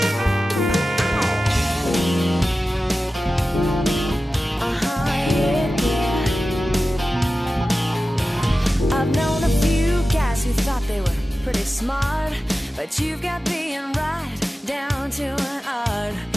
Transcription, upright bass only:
Already playing: G#2
0.26 G2
0.69 F2
1.12 G#2
1.55 D#2
1.98 F2
2.40 A#1
3.26 F1
3.96 G#1
4.11 A#1
4.82 muted upright bass stroke
4.96 F1
5.68 muted upright bass stroke
5.82 A#1
6.67 F1
7.12 B1
7.56 A#1
8.48 F1
8.95 G#1
9.44 G1

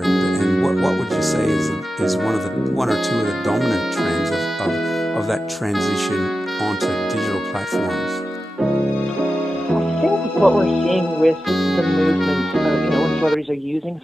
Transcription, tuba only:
0.04 F#2
0.40 F#2
1.11 D#2
2.02 F#2
2.54 C2
8.61 C#2
9.52 E2
9.68 E2
10.40 E2
11.47 F#2
11.82 F#2
12.54 D#2

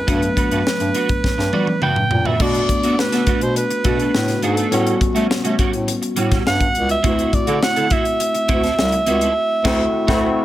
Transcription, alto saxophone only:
Already playing: B4
1.83 G5
2.26 E5
2.41 D5
2.99 B4
3.43 C5
3.57 B4
4.44 A4
6.48 F#5
6.91 E5
7.34 D5
7.63 F#5
7.93 E5

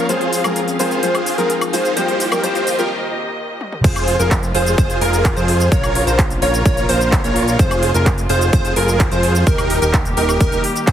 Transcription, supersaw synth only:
0.09 F4 G#4 C5
0.44 F4 G#4 A#4
0.79 F4 G#4 C5
1.03 F4 G#4 C5
1.38 F4 G#4 A#4
1.73 F4 G#4 C5
1.97 F4 G4 C5
2.32 F4 G4 A#4
2.43 F4 G4 C5
2.79 F4 G4 A#4
3.84 F4 G#4 C5
4.19 F4 G#4 A#4
4.55 F4 G#4 C5
4.78 F4 G#4 C5
5.01 F4 G#4 A#4
5.37 F4 G#4 C5
5.72 F4 A#4 C#5
6.07 F4 A#4 C5
6.42 F4 A#4 C#5
6.89 F4 A#4 C5
7.24 F4 A#4 C#5
7.59 F4 G#4 C5
7.94 F4 G#4 A#4
8.29 F4 G#4 C5
8.53 F4
8.76 F4 G#4 A#4
9.11 F4 G#4 C5
9.47 D#4 G4 A#4
9.82 D#4 G4 A#4
10.17 D#4 G4 A#4
10.40 D#4 G4 A#4
10.87 D#4 G4 C5

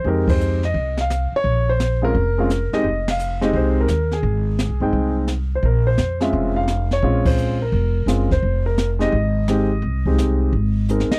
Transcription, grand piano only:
0.05 G#3 C4 D#4 G4 A#4
0.30 C5
0.65 D#5
1.01 F5
1.36 C#5
1.69 C5
2.02 G#3 C4 C#4 F4 A#4
2.38 G#3 C4 C#4 F4
2.73 G#3 C4 D#4 G4 D#5
3.11 F5
3.41 G#3 C4 D#4 G4
3.45 D#5
3.57 C5
3.81 A#4
4.13 G#4
4.81 G#3 C4 D#4 G5
5.55 C5
5.65 A#4
5.87 C5
6.21 G#3 C4 C#4 F4 E5
6.56 F5
6.93 C#5
7.03 G#3 C4 C#4 F4
7.26 C5
7.62 A#4
8.07 G#3 C4 C#4 F4
8.32 C5
8.66 A#4
8.99 G#3 C4 D#4 G4 D#5
9.48 G#3 C4 D#4 G4
10.06 G#3 C4 D#4 G4
10.90 G#3 C4 D#4 A#4
11.11 D#5

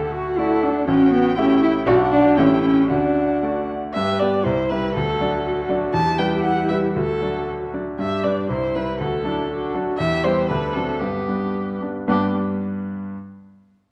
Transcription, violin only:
Already playing: F#5
0.88 G5
1.87 F#5
2.37 G5
2.90 F#5
3.94 E5
4.19 D5
4.44 C5
4.69 B4
4.95 A4
5.93 A5
6.18 G5
6.43 F#5
6.69 E5
6.95 A4
7.99 E5
8.23 D5
8.50 C5
8.75 B4
9.00 A4
9.98 E5
10.24 C5
10.48 B4
10.73 A4
10.99 G4
12.09 G4

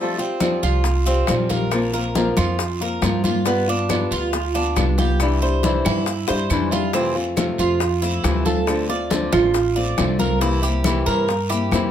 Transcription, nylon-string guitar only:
Already playing: F3 G3 C4
0.00 F4
0.18 G3 C4 F4
0.40 F3 G3 C4 F4
0.84 muted nylon-string guitar stroke
1.06 G3 C4 F4
1.28 F3 G3 C4 F4
1.50 G3 C4 F4
1.72 F3 A#3 C4 F4
1.94 A#3 C4 F4
2.15 F3 A#3 C4 F4
2.59 muted nylon-string guitar stroke
2.81 A#3 C4 F4
3.02 F3 A#3 C4 F4
3.24 A#3 C4 F4
3.45 G3 B3 F4
3.68 B3 F4
3.89 G3 B3 F4
4.33 muted nylon-string guitar stroke
4.55 B3 F4
4.77 G3 B3 F4
4.99 B3 F4
5.20 C3 E3 G3 D4 E4
5.42 G3 D4 E4
5.63 C3 E3 G3 D4 E4
6.07 muted nylon-string guitar stroke
6.28 G3 D4 E4
6.50 C3 E3 G3 D4 E4
6.71 G3 D4 E4
6.93 C3 E3 A3 C4 F4
7.15 A3 C4 F4
7.36 C3 A3 C4 F4
7.81 muted nylon-string guitar stroke
8.02 A3 C4 F4
8.24 C3 E3 A3 C4 F4
8.46 A3 C4 F4
8.67 D3 A3 C4 F4
8.89 A3 C4 F4
9.10 D3 A3 C4 F4
9.54 muted nylon-string guitar stroke
9.76 A3 C4 F4
9.97 D3 A3 C4 F4
10.19 A3 C4 F4
10.41 C3 E3 A#3 C4 E4
10.62 A#3 C4 E4
10.85 C3 E3 A#3 C4 E4
11.28 muted nylon-string guitar stroke
11.50 A#3 C4 E4
11.72 C3 E3 A#3 C4 E4

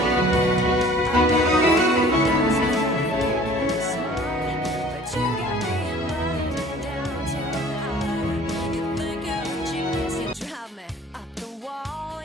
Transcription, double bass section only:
0.15 D2
0.31 D2
0.48 D2
0.64 D2
0.97 D2
1.13 D#2
1.29 D#2
1.45 D#2
1.62 D#2
1.95 D#2
2.11 C#2
2.28 C#2
2.44 C#2
2.61 C#2
2.94 C#2
3.10 A1
4.11 B1
5.13 B2
5.30 A2
5.48 G#2
5.65 F#2
5.83 E2
6.09 D#2
6.18 E2
6.35 D#2
6.52 C#2
6.69 C#2
6.77 B1
6.86 C#2
7.12 E2
7.21 C#2
7.55 C#2
7.89 C#2
8.23 E2
8.57 E2
8.91 E2
9.25 C#2
9.58 C#2
9.93 C#2
10.27 B1

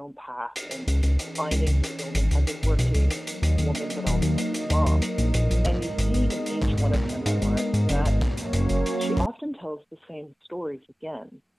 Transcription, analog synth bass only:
0.87 C#2
1.03 C#2
1.51 C#2
1.67 C#2
2.15 G#1
2.31 C#2
2.63 G#1
2.79 B1
2.95 C#2
3.42 D#2
3.58 D#2
4.06 D#1
4.22 D#2
4.70 D#2
4.86 D#2
5.18 A#1
5.34 A#1
5.50 A#1
5.98 G#1
6.14 G#1
6.62 G#1
6.78 G#1
7.26 G#2
7.42 G#1
7.73 G#2
7.89 F#1
8.05 G#1
8.53 F#1
8.70 F#1
9.17 F#2

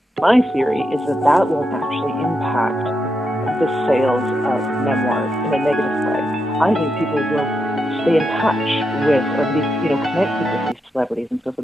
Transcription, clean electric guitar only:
0.18 A4
0.38 F#5
0.59 G#5
0.79 F#4
1.42 A4
1.62 F#5
1.82 C#6
2.03 F#5
2.23 G#5
2.44 F#4
3.05 A4
3.26 F#5
3.46 G#5
3.67 F#5
4.08 F#4
4.70 A4
4.90 F#5
5.11 C#6
5.32 F#5
5.53 G#5
5.73 F#4
6.34 A5
6.55 F#5
6.75 G#5
6.96 C#5
7.17 A4
7.37 G#4
7.99 E5
8.20 C#5
8.60 C#5
8.81 A4
9.02 G#4
9.63 G#5
9.84 C#5
10.05 A5
10.25 D#5
10.46 B4
10.66 A4

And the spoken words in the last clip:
my theory is that that won't actually impact the sales of memoirs in a negative way. I think people will stay in touch with or be you know connected with these celebrities, and so for